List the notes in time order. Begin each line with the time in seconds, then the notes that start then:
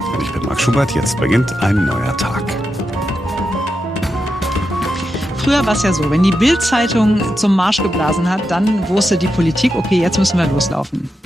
Already playing: D#2
0.00 A#3 A#4 A#5 C6, high bongo
0.14 C#3 C#4 C#5 C#6, high bongo, high timbale
0.29 high conga, high timbale, claves
0.44 F#3 F#4 F#5, high bongo, high conga, low timbale
0.58 A#1 C#4 C#5 C#6 D#6, high bongo, high conga, high timbale
0.73 A#5, high bongo, high conga, low conga, high timbale, claves
0.88 G#1 A#3 A#4 A#5, high bongo, high conga
1.03 A#1, high bongo, low bongo, high conga, high timbale, low timbale
1.17 C#4 C#5 C#6, high bongo, high conga, high timbale
1.32 F6, high bongo, high conga, high timbale, claves
1.47 F3 F4 F5, high conga
1.62 high bongo, high conga, high timbale, low timbale, claves
1.76 F2 G#3 G#4 G#5 F#6, high bongo, high conga
1.91 C#6, high bongo, high conga, high timbale
2.06 C#4 C#5 C#6, high bongo, high conga, high timbale
2.20 A#1, high bongo, low bongo, high conga, high timbale, low timbale, claves
2.35 G#3 G#4 G#5, high bongo, high conga
2.50 C#3 C#4 C#5, high bongo, high conga, high timbale
2.64 high conga, high timbale, claves
2.79 F3 F4 F5, high bongo, high conga, low timbale
2.93 F2 C#4 C#5 A#5 C#6, high bongo, high conga, high timbale
3.08 C6, high bongo, high conga, low conga, high timbale, claves
3.23 F2 G#3 G#4 G#5 A#5, high bongo, high conga
3.38 F#2, high bongo, low bongo, high conga, high timbale, low timbale
3.52 C#4 C#5 C6 C#6, high bongo, high conga, high timbale
3.67 A#5, high bongo, high conga, high timbale, claves
3.82 E3 E4 E5, high conga
3.96 high bongo, high conga, high timbale, low timbale, claves
4.11 C#2 F#3 F#4 F#5 C6, high bongo, high conga
4.26 C#6, high bongo, high conga, high timbale
4.41 C#4 C#5 C6 C#6, high bongo, high conga, high timbale
4.55 F2, high bongo, low bongo, high conga, high timbale, low timbale, claves
4.70 F3 F4 F5 C#6, high bongo, high conga
4.84 C3 C4 C5 C6, high bongo, high conga, high timbale
4.99 high conga, high timbale, claves
5.14 D#3 D#4 D#5, high bongo, high conga, low timbale
5.28 C2 C4 C5 C6, high bongo, high conga, high timbale
5.43 high bongo, high conga, low conga, high timbale, claves
5.58 C2 F3 F4 F5 C#6, high bongo, high conga, low conga
5.72 A#1 D#6, high bongo, low bongo, high conga, high timbale, low timbale
5.87 C#4 C#5 C6 C#6, high bongo, high conga, high timbale
6.02 C#6, high bongo, high conga, high timbale, claves
6.17 F3 F4 F5 D6, high conga
6.32 D#6, high bongo, high conga, high timbale, low timbale, claves
6.47 D#2 A#3 A#4 A#5 F#6, high bongo, high conga
6.61 high bongo, high conga, high timbale
6.76 C#4 C#5 C#6, high bongo, high conga, high timbale
6.90 A#1, high bongo, low bongo, high conga, high timbale, low timbale, claves
7.05 G#3 G#4 G#5, high bongo, high conga
7.20 A#1 F4 G#4 A#4 C#6, low bongo, high conga, high timbale, claves
7.78 F2 D#4 F4 A4 C6, low bongo, high conga, high timbale, claves
7.93 F2 D#4 F4 A4 C6, low bongo, high conga, high timbale, claves
8.08 F2 D#4 F4 A4 C6, low bongo, high conga, high timbale, claves
8.38 C#3 G#3 C4, cowbell, high conga, low agogo, claves
8.53 cowbell, high conga
8.67 cowbell, high conga, low timbale, low agogo, claves
8.79 F2 E5, high conga
8.83 F5
8.96 C#3 G#3 C4 D#5, cowbell, high conga, low agogo
9.11 C#5, high conga
9.25 A#1 F5, cowbell, high conga, low timbale, low agogo, claves
9.40 cowbell, high conga
9.55 cowbell, high conga, low agogo
9.70 G#5, high conga, low agogo, claves
9.84 cowbell, high conga, low timbale
9.98 F2 C#3 G#3 C4, cowbell, high conga, low agogo
10.14 cowbell, high conga, low conga, low agogo, claves
10.28 F5, cowbell, high conga
10.43 A#1 C#3 G#3 C4 D#5, cowbell, high conga, low timbale, low agogo
10.54 C5, low agogo
10.58 C#5, high conga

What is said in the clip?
Und ich bin Marc Schubert. Jetzt beginnt ein neuer Tag. Früher war es ja so, wenn die Bild-Zeitung zum Marsch geblasen hat, dann wusste die Politik, okay, jetzt müssen wir loslaufen.